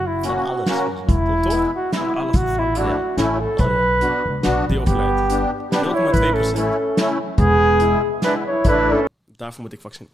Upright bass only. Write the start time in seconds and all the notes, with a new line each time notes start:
Already playing: F#1
1.09 E1
2.34 A1
3.17 A1
3.60 B1
4.26 C#2
4.46 B1
4.70 A1
4.88 G1
6.15 A1
7.38 E1
8.65 A1